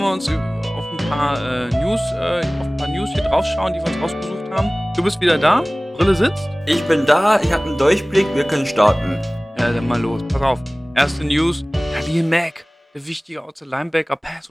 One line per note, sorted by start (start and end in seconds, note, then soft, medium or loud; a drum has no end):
0.00 0.21 E2 medium
0.00 0.25 E3 medium
0.00 0.25 B3 medium
0.00 0.25 C#4 medium
0.00 0.26 E4 medium
0.00 0.26 E5 medium
0.28 0.81 A1 medium
0.28 1.64 A2 medium
0.28 3.11 C#5 medium
0.28 3.12 E5 medium
0.28 kick loud
0.28 closed hi-hat medium
0.63 1.00 B4 medium
0.63 closed hi-hat medium
0.99 1.61 A1 medium
0.99 1.34 E3 loud
0.99 1.35 A3 loud
0.99 1.35 C#4 loud
0.99 1.34 E4 loud
0.99 1.55 C#5 medium
0.99 snare loud
0.99 closed hi-hat medium
1.35 1.71 C#4 soft
1.35 1.70 E4 medium
1.35 closed hi-hat medium
1.55 1.73 B4 medium
1.71 2.32 B1 medium
1.71 2.39 B2 medium
1.71 2.80 E5 loud
1.71 kick loud
1.71 closed hi-hat medium
2.07 closed hi-hat medium
2.43 3.04 C#2 medium
2.43 3.11 C#3 medium
2.43 snare loud
2.43 closed hi-hat medium
2.79 3.14 F#5 loud
2.79 closed hi-hat medium
3.14 4.21 D2 medium
3.14 3.84 D3 loud
3.14 3.82 E5 medium
3.14 kick loud
3.14 closed hi-hat medium
3.51 closed hi-hat medium
3.86 4.54 D3 loud
3.86 4.54 A3 loud
3.86 4.55 C4 loud
3.86 4.55 F#4 loud
3.86 4.07 C#5 medium
3.86 4.54 D5 loud
3.86 4.14 E5 medium
3.86 snare loud
3.86 closed hi-hat medium
4.07 5.99 D5 medium
4.14 6.00 F#5 medium
4.22 closed hi-hat medium
4.56 5.64 A1 medium
4.56 5.94 A2 medium
4.56 5.25 F#5 medium
4.56 kick loud
4.56 closed hi-hat medium
4.95 closed hi-hat medium
5.27 5.64 D3 medium
5.27 5.64 A3 medium
5.27 5.99 C5 medium
5.27 snare loud
5.27 closed hi-hat medium
5.31 5.64 C4 loud
5.31 5.65 F#4 medium
5.65 6.01 C4 medium
5.65 6.00 F#4 medium
5.65 closed hi-hat medium
5.99 7.07 G1 loud
5.99 7.38 G2 medium
5.99 6.47 D5 medium
5.99 8.85 D5 medium
5.99 8.85 G5 medium
5.99 kick loud
5.99 closed hi-hat medium
6.37 closed hi-hat medium
6.47 6.68 C#5 medium
6.71 7.07 G3 loud
6.71 7.07 B3 medium
6.71 7.08 D4 loud
6.71 7.08 G4 loud
6.71 7.42 D5 medium
6.71 snare loud
6.71 closed hi-hat medium
7.08 7.44 D4 soft
7.08 7.43 G4 medium
7.08 closed hi-hat medium
7.42 8.50 D2 medium
7.42 8.81 D3 medium
7.42 8.13 B4 medium
7.42 kick loud
7.42 closed hi-hat medium
7.79 closed hi-hat medium
8.14 8.84 G3 medium
8.14 8.84 B3 medium
8.14 8.84 D4 medium
8.14 8.85 G4 medium
8.14 8.83 B4 medium
8.14 snare loud
8.14 closed hi-hat medium
8.52 closed hi-hat medium
8.85 9.40 A1 medium
8.85 10.24 A2 medium
8.85 10.98 C#5 medium
8.85 9.05 D5 medium
8.85 11.71 E5 medium
8.85 kick loud
8.85 closed hi-hat medium
9.05 11.70 C#5 medium
9.23 closed hi-hat medium
9.58 10.20 A1 medium
9.58 10.27 E3 loud
9.58 10.27 A3 medium
9.58 10.27 C#4 loud
9.58 10.27 E4 loud
9.58 snare loud
9.58 closed hi-hat medium
9.95 closed hi-hat medium
10.30 10.91 B1 medium
10.30 10.99 B2 medium
10.30 kick loud
10.30 closed hi-hat medium
10.66 closed hi-hat medium
11.02 11.63 C#2 medium
11.02 11.71 C#3 medium
11.02 snare loud
11.02 closed hi-hat medium
11.38 closed hi-hat medium
11.74 12.07 D2 loud
11.74 12.02 D3 medium
11.74 12.03 A3 medium
11.74 12.03 D4 loud
11.74 12.03 F#4 loud
11.74 12.07 D5 medium
11.74 kick loud
11.74 crash medium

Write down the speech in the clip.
wir uns auf ein paar äh, News, äh, auf ein paar News hier draufschauen, die wir uns rausgesucht haben. Du bist wieder da? Brille sitzt? Ich bin da, ich habe einen Durchblick, wir können starten. Ja, dann mal los. Pass auf. Erste News: Khalil Mack, der wichtige Outside Linebacker Pass